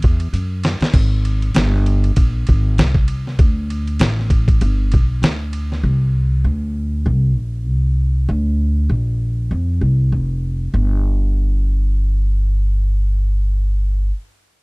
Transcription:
0.02 E2, kick, ride
0.20 ride
0.33 F#2, hi-hat pedal, ride
0.64 snare, ride
0.81 muted upright bass stroke, snare, ride
0.94 G#1, kick, crash
1.25 ride
1.42 ride
1.55 G1, snare, hi-hat pedal, ride
1.74 snare
1.86 ride
2.04 ride
2.16 A#1, kick, ride
2.47 G#1, kick, ride
2.78 C2, snare, hi-hat pedal, ride
2.95 kick
3.08 ride
3.27 snare
3.39 D2, kick, ride
3.70 ride
3.87 ride
3.99 A1, snare, hi-hat pedal, ride
4.19 snare
4.30 kick, ride
4.48 kick, ride
4.61 G1, ride
4.92 B1, kick, ride
5.22 D2, snare, hi-hat pedal, ride
5.53 ride
5.72 snare
5.83 C2
6.44 D2
7.06 C2
7.36 A#1
7.67 C2
8.29 D2
8.90 A#1
9.51 F2
9.81 C2
10.12 F1
10.74 G1

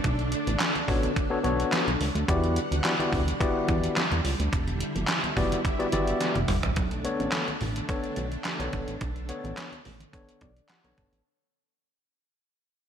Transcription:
Already playing: D3 A3 D4
0.04 B1, kick, closed hi-hat, low conga
0.19 closed hi-hat
0.32 closed hi-hat, muted conga
0.47 A1, closed hi-hat, high conga
0.60 snare, clap, closed hi-hat, muted conga
0.76 closed hi-hat, high conga
0.88 A1 B3 D4 F#4 A4 C#5, kick, open hi-hat, muted conga, low conga
1.03 closed hi-hat, high conga
1.16 kick, closed hi-hat, muted conga
1.30 B3 D4 F#4 A4 C#5
1.44 B1 B3 D4 F#4 A4 C#5, closed hi-hat, muted conga, high conga
1.60 closed hi-hat
1.72 snare, clap, closed hi-hat, muted conga
1.87 B1, closed hi-hat, high conga
2.00 C#2, open hi-hat, muted conga
2.15 D2, closed hi-hat
2.27 E2 D3 G3 B3 E4 F#4 G4 D5 F#5, kick, closed hi-hat, low conga
2.44 closed hi-hat
2.56 closed hi-hat
2.71 D2, closed hi-hat, high conga
2.84 B3 E4 F#4 G4 D5, snare, clap, closed hi-hat
2.99 B3 E4 F#4 G4 D5, closed hi-hat, high conga
3.13 D2, kick, open hi-hat, low conga
3.27 closed hi-hat, high conga
3.40 B3 E4 F#4 G4 D5, kick, closed hi-hat, muted conga
3.68 E2, kick, closed hi-hat, muted conga, high conga
3.84 closed hi-hat
3.96 snare, clap, closed hi-hat, muted conga
4.11 E2, closed hi-hat, high conga
4.25 C#2, open hi-hat
4.39 D2, closed hi-hat
4.53 E1 E4, kick, closed hi-hat, low conga
4.68 closed hi-hat, high conga
4.80 closed hi-hat
4.95 F#1, closed hi-hat, high conga
5.08 snare, clap, closed hi-hat
5.24 closed hi-hat, high conga
5.36 F#1 B3 E4 F#4 G4 D5, kick, open hi-hat, muted conga, low conga
5.52 closed hi-hat, high conga
5.65 kick, closed hi-hat
5.79 B3 E4 F#4 G4 D5, closed hi-hat
5.92 G1 B3 E4 F#4 G4 D5, closed hi-hat, muted conga, high conga
6.07 closed hi-hat
6.21 snare, closed hi-hat
6.35 F#1, closed hi-hat, high tom, high conga
6.48 G1, mid tom, open hi-hat
6.63 A1, closed hi-hat, floor tom
6.76 B1 D3 A3 D4, kick, closed hi-hat, low conga
6.91 closed hi-hat
7.04 B3 D4 A4 C#5, closed hi-hat
7.20 A1, closed hi-hat, high conga
7.32 snare, clap, closed hi-hat, muted conga
7.48 closed hi-hat, high conga
7.61 A1, open hi-hat, muted conga, low conga
7.76 closed hi-hat, high conga
7.89 B3 D4 A4 C#5, kick, closed hi-hat, muted conga
8.04 closed hi-hat
8.16 B1, closed hi-hat, high conga
8.32 closed hi-hat
8.44 snare, clap, closed hi-hat, muted conga
8.59 B1 B3 D4 A4 C#5, closed hi-hat, high conga
8.73 G1, kick, closed hi-hat, muted conga, low conga
8.88 A1, closed hi-hat
9.01 B1, kick, closed hi-hat, low conga
9.16 closed hi-hat
9.29 B3 D4 A4 C#5, closed hi-hat, muted conga
9.44 A1, closed hi-hat, high conga
9.57 snare, clap, closed hi-hat, muted conga
9.72 closed hi-hat, high conga
9.85 A1, open hi-hat, muted conga, low conga
10.00 closed hi-hat, high conga
10.13 B3 D4 A4 C#5, kick, closed hi-hat
10.29 closed hi-hat
10.41 B1 D5, kick, closed hi-hat, high conga
10.56 closed hi-hat
10.69 F#5, snare, clap, closed hi-hat
10.84 B1 B3 D4 A4 C#5, closed hi-hat, high conga
10.97 G1 A5, kick, closed hi-hat, low conga
11.12 A1, closed hi-hat

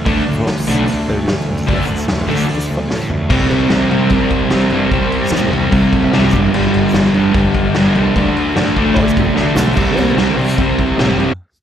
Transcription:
0.05 D2 D3 A3 D4, kick, open hi-hat
0.27 D2
0.47 D2, snare, open hi-hat
0.67 B1 D3 A3 D4
0.88 D2, open hi-hat
1.08 D2
1.28 D2, snare, open hi-hat
1.49 D2
1.67 D2 D3 A3 D4, kick, open hi-hat
1.89 D2
2.08 D2, snare, open hi-hat
2.27 D2 D3 A3 D4
2.48 D2, open hi-hat
2.71 D2
2.90 A2, snare
3.10 D2, floor tom
3.29 C2 C3 G3 C4, kick, crash
3.51 C2, crash
3.69 C2 C3 G3 C4, snare, crash
3.90 C3 G3 C4, crash
4.10 C2 C3 G3 C4, kick, crash
4.30 C2, kick, crash
4.49 C3 G3 C4, snare, crash
4.70 G2 C3 G3, crash
4.74 C4
4.91 C2 C3 G3 C4, kick, crash
5.12 crash
5.31 E2 C3 G3 C4, snare, crash
5.51 C2 C3 G3 C4, crash
5.71 C2 C3 G3 C4, kick, crash
5.92 A2, kick, crash
6.13 C2 C3 G3 C4, snare, crash
6.32 G1 G2 D3 G3, kick, crash
6.53 G1 G2 D3 G3, crash
6.74 G1, crash
6.94 G1 G2 D3 G3, snare, crash
7.13 G2 D3 G3, crash
7.32 G1 G2 D3 G3, kick, crash
7.54 G1, kick, crash
7.75 G2 D3 G3, snare, crash
7.95 C2 G2 D3 G3, crash
8.16 D2 D3 A3 D4, kick, crash
8.37 crash
8.56 G2 D3 A3 D4, snare, crash
8.76 D2 D3 A3 D4, kick, crash
8.96 D2 D3 A3 D4, kick, crash
9.17 C3, kick, crash
9.35 D2 D3 A3 D4, snare
9.55 B1 D3 A3 D4, snare
9.75 C2 C3 G3 C4, kick, crash
9.97 C2, crash
10.17 C2 C3 G3 C4, snare, crash
10.37 C3 G3 C4, crash
10.57 C2 C3 G3 C4, kick, crash
10.79 C2, kick, crash
10.98 C3 G3 C4, snare, crash
11.18 G2 C3 G3 C4, crash

